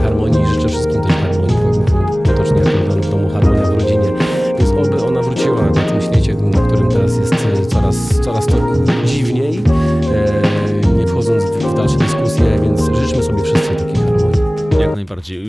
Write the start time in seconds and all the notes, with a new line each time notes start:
Already playing: D#2 C3 D#3 G#3 A#3 D#4 G4 G#4 A#4 C5 G5
0.32 D#2 C5, shaker
0.53 shaker
0.68 closed hi-hat, shaker
0.73 A#4
0.92 shaker
1.09 snare, shaker
1.32 shaker
1.48 A#1 G#4 A#4, closed hi-hat, shaker
1.73 shaker
1.87 G#4, kick, shaker
2.12 shaker
2.25 D#3 D#4 G4 G#4 A#4 C5, kick, closed hi-hat, shaker
2.51 C#2
2.63 snare, shaker
2.90 shaker
3.02 closed hi-hat, shaker
3.42 F2 D#3 F3 C4 D#4 G4 G#4 A#4 D#5 G5, kick, shaker
3.64 shaker
3.80 C5, closed hi-hat, shaker
4.03 shaker
4.20 snare, shaker
4.44 shaker
4.60 G2 A#4, kick, closed hi-hat, shaker
4.84 shaker
4.98 A#4, shaker
5.23 shaker
5.36 F3 C4 D#4 G4 G#4 A#4 C5, closed hi-hat, shaker
5.62 D#2
5.74 D#5, snare, shaker
6.01 shaker
6.13 G#1, kick, closed hi-hat, shaker
6.53 A#1 A#2 D3 A#3 C4 D4 F4 G#4 C5, kick, shaker
6.75 shaker
6.90 A#4, closed hi-hat, shaker
7.14 shaker
7.32 snare, shaker
7.55 shaker
7.71 A#1 G#4, kick, closed hi-hat, shaker
7.95 shaker
8.10 G#4, kick, shaker
8.34 shaker
8.48 A#2 A#3 C4 D4 G#4 A#4, kick, closed hi-hat, shaker
8.74 F1, shaker
8.86 snare, shaker
9.13 shaker
9.25 closed hi-hat, shaker
9.52 shaker
9.65 D#2 D#3 G3 A#3 C#4 F4 G4 C#5, kick, shaker
9.87 shaker
10.02 closed hi-hat, shaker
10.07 C5
10.27 shaker
10.44 snare, shaker
10.66 shaker
10.83 F2 A#4, kick, closed hi-hat, shaker
11.07 shaker
11.21 A#4, shaker
11.46 shaker
11.60 D#3 A#3 C#4 F4 G4 C5, closed hi-hat, shaker
11.85 C#2
11.98 C#5, snare, shaker
12.25 shaker
12.37 D#2 D#3 G#3 A#3 C4 D#4 G4 G#4 A#4 C5 G5, kick, closed hi-hat, shaker
12.78 D#2 C5, shaker
12.99 shaker
13.14 A#4, closed hi-hat, shaker
13.38 shaker
13.55 snare, shaker
13.79 shaker
13.95 A#1 G#4, closed hi-hat, shaker
14.19 shaker
14.33 G#4, kick, shaker
14.58 shaker
14.71 D#3 D#4 G4 G#4 A#4 C#5, kick, closed hi-hat, shaker
14.81 D#5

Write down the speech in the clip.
harmonii i życzę wszystkim też harmonii, bo mówią potocznie akordeon w domu, harmonia w rodzinie, więc oby ona wróciła na tym świecie, na którym teraz jest y, coraz, coraz to dziwniej, nie wchodząc w dalsze dyskusje, więc życzmy sobie wszyscy takiej harmonii. Jak najbardziej.